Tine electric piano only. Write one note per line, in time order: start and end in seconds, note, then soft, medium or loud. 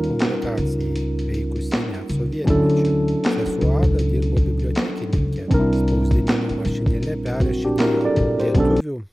0.00 2.42 G3 medium
0.00 2.43 C#4 medium
0.00 2.44 D#4 medium
0.00 2.45 F4 medium
0.00 2.49 A#4 medium
2.44 5.45 F#3 medium
2.44 5.46 C#4 medium
2.44 5.47 D4 medium
2.49 5.48 E4 medium
2.49 5.48 A4 medium
5.48 8.49 G3 medium
5.48 7.36 C4 medium
5.48 7.37 D4 medium
5.53 5.59 D#4 medium
5.53 7.39 A#4 medium
5.59 7.41 E4 medium
7.41 7.62 C4 soft
7.41 7.62 F#4 medium
7.65 7.79 D4 medium
7.65 7.79 G4 medium
7.80 8.01 E4 medium
7.80 8.01 A#4 medium
8.05 8.40 A4 medium
8.05 8.39 D5 medium
8.40 8.76 G4 medium
8.40 8.76 C5 medium
8.54 8.81 F#3 medium
8.54 8.81 B3 medium
8.54 8.81 C#4 medium
8.58 8.81 D4 medium
8.58 8.81 A4 medium